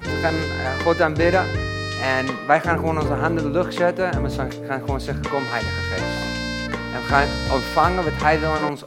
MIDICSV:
0, 0, Header, 1, 6, 480
1, 0, Start_track
1, 0, Key_signature, -2, "major"
1, 0, Tempo, 740741
1, 38, Time_signature, 4, 2, 24, 8
1, 5633, End_track
2, 0, Start_track
2, 0, Title_t, "Muted trumpet"
2, 0, Program_c, 0, 59
2, 47, Note_on_c, 0, 72, 92
2, 429, Note_on_c, 0, 74, 93
2, 439, Note_off_c, 0, 72, 0
2, 668, Note_off_c, 0, 74, 0
2, 768, Note_on_c, 0, 72, 81
2, 1010, Note_on_c, 0, 75, 95
2, 1019, Note_off_c, 0, 72, 0
2, 1724, Note_off_c, 0, 75, 0
2, 3406, Note_on_c, 0, 70, 91
2, 3888, Note_on_c, 0, 72, 109
2, 3897, Note_off_c, 0, 70, 0
2, 4327, Note_off_c, 0, 72, 0
2, 4330, Note_on_c, 0, 69, 60
2, 4366, Note_on_c, 0, 70, 98
2, 4376, Note_off_c, 0, 69, 0
2, 5322, Note_off_c, 0, 70, 0
2, 5333, Note_on_c, 0, 70, 87
2, 5633, Note_off_c, 0, 70, 0
2, 5633, End_track
3, 0, Start_track
3, 0, Title_t, "Reed electric piano"
3, 0, Program_c, 1, 4
3, 0, Control_c, 1, 64, 127
3, 31, Note_on_c, 1, 53, 77
3, 39, Note_on_c, 1, 60, 66
3, 46, Control_c, 1, 64, 0
3, 46, Note_on_c, 1, 63, 69
3, 55, Note_on_c, 1, 67, 70
3, 63, Note_on_c, 1, 69, 85
3, 148, Control_c, 1, 64, 127
3, 721, Note_off_c, 1, 53, 0
3, 725, Note_off_c, 1, 60, 0
3, 729, Note_off_c, 1, 63, 0
3, 733, Note_off_c, 1, 67, 0
3, 737, Note_off_c, 1, 69, 0
3, 749, Note_on_c, 1, 53, 56
3, 759, Note_on_c, 1, 60, 54
3, 767, Note_on_c, 1, 63, 55
3, 775, Note_on_c, 1, 67, 59
3, 782, Note_on_c, 1, 69, 71
3, 1669, Note_off_c, 1, 53, 0
3, 1674, Note_off_c, 1, 60, 0
3, 1678, Note_off_c, 1, 63, 0
3, 1682, Note_off_c, 1, 67, 0
3, 1686, Note_off_c, 1, 69, 0
3, 1712, Note_on_c, 1, 53, 86
3, 1719, Note_on_c, 1, 60, 70
3, 1729, Note_on_c, 1, 63, 73
3, 1735, Note_on_c, 1, 67, 70
3, 1743, Note_on_c, 1, 69, 77
3, 1944, Note_off_c, 1, 53, 0
3, 1947, Note_off_c, 1, 60, 0
3, 1952, Note_off_c, 1, 63, 0
3, 1952, Note_on_c, 1, 46, 94
3, 1955, Note_off_c, 1, 67, 0
3, 1959, Note_off_c, 1, 69, 0
3, 1959, Note_on_c, 1, 58, 84
3, 1966, Control_c, 1, 64, 0
3, 1967, Note_on_c, 1, 62, 89
3, 1975, Note_on_c, 1, 69, 82
3, 1983, Note_on_c, 1, 72, 103
3, 2079, Control_c, 1, 64, 127
3, 2641, Note_off_c, 1, 46, 0
3, 2645, Note_off_c, 1, 58, 0
3, 2649, Note_off_c, 1, 62, 0
3, 2653, Note_off_c, 1, 69, 0
3, 2657, Note_off_c, 1, 72, 0
3, 2673, Note_on_c, 1, 46, 74
3, 2680, Note_on_c, 1, 58, 69
3, 2689, Note_on_c, 1, 62, 69
3, 2695, Note_on_c, 1, 69, 64
3, 2704, Note_on_c, 1, 74, 81
3, 3591, Note_off_c, 1, 46, 0
3, 3594, Note_off_c, 1, 58, 0
3, 3599, Note_off_c, 1, 62, 0
3, 3602, Note_off_c, 1, 69, 0
3, 3606, Note_off_c, 1, 74, 0
3, 3870, Note_on_c, 1, 46, 82
3, 3879, Note_on_c, 1, 58, 78
3, 3887, Note_on_c, 1, 62, 75
3, 3894, Note_on_c, 1, 81, 71
3, 3903, Note_on_c, 1, 74, 88
3, 4561, Note_off_c, 1, 46, 0
3, 4565, Note_off_c, 1, 58, 0
3, 4569, Note_off_c, 1, 62, 0
3, 4573, Note_off_c, 1, 81, 0
3, 4577, Note_off_c, 1, 74, 0
3, 4593, Note_on_c, 1, 46, 59
3, 4602, Note_on_c, 1, 58, 52
3, 4611, Note_on_c, 1, 62, 60
3, 4617, Note_on_c, 1, 81, 53
3, 4626, Note_on_c, 1, 72, 52
3, 4663, Note_off_c, 1, 72, 0
3, 4668, Note_on_c, 1, 74, 68
3, 5315, Note_off_c, 1, 46, 0
3, 5320, Note_off_c, 1, 58, 0
3, 5324, Note_off_c, 1, 62, 0
3, 5327, Note_off_c, 1, 81, 0
3, 5327, Control_c, 1, 64, 0
3, 5353, Note_off_c, 1, 74, 0
3, 5424, Control_c, 1, 64, 127
3, 5549, Note_on_c, 1, 50, 73
3, 5558, Note_on_c, 1, 54, 73
3, 5566, Note_on_c, 1, 63, 73
3, 5574, Note_on_c, 1, 66, 66
3, 5582, Note_on_c, 1, 72, 93
3, 5633, Note_off_c, 1, 50, 0
3, 5633, Note_off_c, 1, 54, 0
3, 5633, Note_off_c, 1, 63, 0
3, 5633, Note_off_c, 1, 66, 0
3, 5633, Note_off_c, 1, 72, 0
3, 5633, End_track
4, 0, Start_track
4, 0, Title_t, "Fingered electric bass"
4, 0, Program_c, 2, 33
4, 45, Note_on_c, 2, 29, 98
4, 735, Note_off_c, 2, 29, 0
4, 760, Note_on_c, 2, 31, 76
4, 1453, Note_off_c, 2, 31, 0
4, 1724, Note_on_c, 2, 29, 75
4, 1960, Note_off_c, 2, 29, 0
4, 1960, Note_on_c, 2, 34, 92
4, 2364, Note_off_c, 2, 34, 0
4, 2683, Note_on_c, 2, 36, 84
4, 2883, Note_off_c, 2, 36, 0
4, 3309, Note_on_c, 2, 38, 85
4, 3386, Note_off_c, 2, 38, 0
4, 3642, Note_on_c, 2, 29, 74
4, 3843, Note_off_c, 2, 29, 0
4, 3883, Note_on_c, 2, 34, 90
4, 4574, Note_off_c, 2, 34, 0
4, 4600, Note_on_c, 2, 36, 96
4, 4842, Note_off_c, 2, 36, 0
4, 4842, Note_on_c, 2, 34, 86
4, 5042, Note_off_c, 2, 34, 0
4, 5229, Note_on_c, 2, 36, 77
4, 5306, Note_off_c, 2, 36, 0
4, 5322, Note_on_c, 2, 38, 94
4, 5523, Note_off_c, 2, 38, 0
4, 5633, End_track
5, 0, Start_track
5, 0, Title_t, "Muted fingered electric bass strokes"
5, 2593, Note_on_c, 9, 29, 38
5, 2658, Note_off_c, 9, 29, 0
5, 3167, Note_on_c, 9, 29, 39
5, 3232, Note_off_c, 9, 29, 0
5, 5633, End_track
6, 0, Start_track
6, 0, Title_t, "Drums"
6, 31, Note_on_c, 9, 42, 89
6, 96, Note_off_c, 9, 42, 0
6, 190, Note_on_c, 9, 37, 31
6, 255, Note_off_c, 9, 37, 0
6, 273, Note_on_c, 9, 42, 64
6, 337, Note_off_c, 9, 42, 0
6, 426, Note_on_c, 9, 42, 27
6, 491, Note_off_c, 9, 42, 0
6, 520, Note_on_c, 9, 42, 73
6, 521, Note_on_c, 9, 37, 92
6, 585, Note_off_c, 9, 42, 0
6, 586, Note_off_c, 9, 37, 0
6, 752, Note_on_c, 9, 42, 61
6, 756, Note_on_c, 9, 36, 83
6, 816, Note_off_c, 9, 42, 0
6, 821, Note_off_c, 9, 36, 0
6, 896, Note_on_c, 9, 42, 30
6, 961, Note_off_c, 9, 42, 0
6, 999, Note_on_c, 9, 36, 82
6, 1002, Note_on_c, 9, 42, 58
6, 1064, Note_off_c, 9, 36, 0
6, 1066, Note_off_c, 9, 42, 0
6, 1241, Note_on_c, 9, 42, 63
6, 1306, Note_off_c, 9, 42, 0
6, 1362, Note_on_c, 9, 42, 31
6, 1427, Note_off_c, 9, 42, 0
6, 1472, Note_on_c, 9, 42, 80
6, 1485, Note_on_c, 9, 37, 110
6, 1537, Note_off_c, 9, 42, 0
6, 1550, Note_off_c, 9, 37, 0
6, 1632, Note_on_c, 9, 37, 30
6, 1697, Note_off_c, 9, 37, 0
6, 1710, Note_on_c, 9, 42, 60
6, 1775, Note_off_c, 9, 42, 0
6, 1860, Note_on_c, 9, 42, 26
6, 1925, Note_off_c, 9, 42, 0
6, 1952, Note_on_c, 9, 42, 80
6, 1956, Note_on_c, 9, 36, 108
6, 1956, Note_on_c, 9, 82, 74
6, 2017, Note_off_c, 9, 42, 0
6, 2020, Note_off_c, 9, 82, 0
6, 2021, Note_off_c, 9, 36, 0
6, 2105, Note_on_c, 9, 82, 41
6, 2112, Note_on_c, 9, 37, 28
6, 2170, Note_off_c, 9, 82, 0
6, 2177, Note_off_c, 9, 37, 0
6, 2196, Note_on_c, 9, 42, 64
6, 2260, Note_off_c, 9, 42, 0
6, 2338, Note_on_c, 9, 82, 40
6, 2351, Note_on_c, 9, 42, 28
6, 2403, Note_off_c, 9, 82, 0
6, 2415, Note_off_c, 9, 42, 0
6, 2439, Note_on_c, 9, 26, 60
6, 2439, Note_on_c, 9, 82, 61
6, 2446, Note_on_c, 9, 42, 76
6, 2447, Note_on_c, 9, 37, 92
6, 2504, Note_off_c, 9, 26, 0
6, 2504, Note_off_c, 9, 82, 0
6, 2511, Note_off_c, 9, 37, 0
6, 2511, Note_off_c, 9, 42, 0
6, 2582, Note_on_c, 9, 82, 47
6, 2647, Note_off_c, 9, 82, 0
6, 2676, Note_on_c, 9, 42, 71
6, 2679, Note_on_c, 9, 36, 84
6, 2740, Note_off_c, 9, 42, 0
6, 2744, Note_off_c, 9, 36, 0
6, 2820, Note_on_c, 9, 42, 31
6, 2825, Note_on_c, 9, 82, 45
6, 2884, Note_off_c, 9, 42, 0
6, 2890, Note_off_c, 9, 82, 0
6, 2915, Note_on_c, 9, 82, 57
6, 2926, Note_on_c, 9, 42, 75
6, 2980, Note_off_c, 9, 82, 0
6, 2991, Note_off_c, 9, 42, 0
6, 3064, Note_on_c, 9, 82, 37
6, 3129, Note_off_c, 9, 82, 0
6, 3158, Note_on_c, 9, 82, 41
6, 3163, Note_on_c, 9, 36, 88
6, 3164, Note_on_c, 9, 42, 58
6, 3222, Note_off_c, 9, 82, 0
6, 3228, Note_off_c, 9, 36, 0
6, 3229, Note_off_c, 9, 42, 0
6, 3285, Note_on_c, 9, 42, 32
6, 3299, Note_on_c, 9, 82, 46
6, 3349, Note_off_c, 9, 42, 0
6, 3364, Note_off_c, 9, 82, 0
6, 3393, Note_on_c, 9, 42, 84
6, 3400, Note_on_c, 9, 26, 55
6, 3400, Note_on_c, 9, 82, 58
6, 3406, Note_on_c, 9, 37, 97
6, 3458, Note_off_c, 9, 42, 0
6, 3465, Note_off_c, 9, 26, 0
6, 3465, Note_off_c, 9, 82, 0
6, 3471, Note_off_c, 9, 37, 0
6, 3542, Note_on_c, 9, 82, 43
6, 3552, Note_on_c, 9, 37, 33
6, 3607, Note_off_c, 9, 82, 0
6, 3617, Note_off_c, 9, 37, 0
6, 3632, Note_on_c, 9, 42, 58
6, 3639, Note_on_c, 9, 82, 42
6, 3697, Note_off_c, 9, 42, 0
6, 3704, Note_off_c, 9, 82, 0
6, 3781, Note_on_c, 9, 42, 29
6, 3787, Note_on_c, 9, 82, 50
6, 3846, Note_off_c, 9, 42, 0
6, 3852, Note_off_c, 9, 82, 0
6, 3873, Note_on_c, 9, 82, 69
6, 3874, Note_on_c, 9, 42, 97
6, 3938, Note_off_c, 9, 82, 0
6, 3939, Note_off_c, 9, 42, 0
6, 4024, Note_on_c, 9, 82, 43
6, 4033, Note_on_c, 9, 37, 29
6, 4089, Note_off_c, 9, 82, 0
6, 4098, Note_off_c, 9, 37, 0
6, 4116, Note_on_c, 9, 42, 60
6, 4181, Note_off_c, 9, 42, 0
6, 4254, Note_on_c, 9, 82, 44
6, 4269, Note_on_c, 9, 42, 31
6, 4319, Note_off_c, 9, 82, 0
6, 4333, Note_off_c, 9, 42, 0
6, 4355, Note_on_c, 9, 26, 66
6, 4355, Note_on_c, 9, 82, 61
6, 4364, Note_on_c, 9, 42, 72
6, 4365, Note_on_c, 9, 37, 100
6, 4420, Note_off_c, 9, 26, 0
6, 4420, Note_off_c, 9, 82, 0
6, 4429, Note_off_c, 9, 42, 0
6, 4430, Note_off_c, 9, 37, 0
6, 4501, Note_on_c, 9, 82, 44
6, 4566, Note_off_c, 9, 82, 0
6, 4594, Note_on_c, 9, 42, 77
6, 4597, Note_on_c, 9, 36, 91
6, 4659, Note_off_c, 9, 42, 0
6, 4661, Note_off_c, 9, 36, 0
6, 4737, Note_on_c, 9, 42, 30
6, 4743, Note_on_c, 9, 82, 45
6, 4802, Note_off_c, 9, 42, 0
6, 4808, Note_off_c, 9, 82, 0
6, 4833, Note_on_c, 9, 82, 57
6, 4839, Note_on_c, 9, 36, 87
6, 4841, Note_on_c, 9, 42, 74
6, 4898, Note_off_c, 9, 82, 0
6, 4903, Note_off_c, 9, 36, 0
6, 4906, Note_off_c, 9, 42, 0
6, 4984, Note_on_c, 9, 82, 36
6, 5049, Note_off_c, 9, 82, 0
6, 5080, Note_on_c, 9, 36, 87
6, 5080, Note_on_c, 9, 42, 61
6, 5080, Note_on_c, 9, 82, 46
6, 5145, Note_off_c, 9, 36, 0
6, 5145, Note_off_c, 9, 42, 0
6, 5145, Note_off_c, 9, 82, 0
6, 5201, Note_on_c, 9, 42, 33
6, 5218, Note_on_c, 9, 82, 43
6, 5265, Note_off_c, 9, 42, 0
6, 5283, Note_off_c, 9, 82, 0
6, 5310, Note_on_c, 9, 42, 85
6, 5321, Note_on_c, 9, 26, 55
6, 5321, Note_on_c, 9, 82, 55
6, 5323, Note_on_c, 9, 37, 99
6, 5375, Note_off_c, 9, 42, 0
6, 5386, Note_off_c, 9, 26, 0
6, 5386, Note_off_c, 9, 82, 0
6, 5388, Note_off_c, 9, 37, 0
6, 5459, Note_on_c, 9, 82, 41
6, 5469, Note_on_c, 9, 37, 33
6, 5524, Note_off_c, 9, 82, 0
6, 5534, Note_off_c, 9, 37, 0
6, 5546, Note_on_c, 9, 42, 59
6, 5557, Note_on_c, 9, 82, 46
6, 5611, Note_off_c, 9, 42, 0
6, 5622, Note_off_c, 9, 82, 0
6, 5633, End_track
0, 0, End_of_file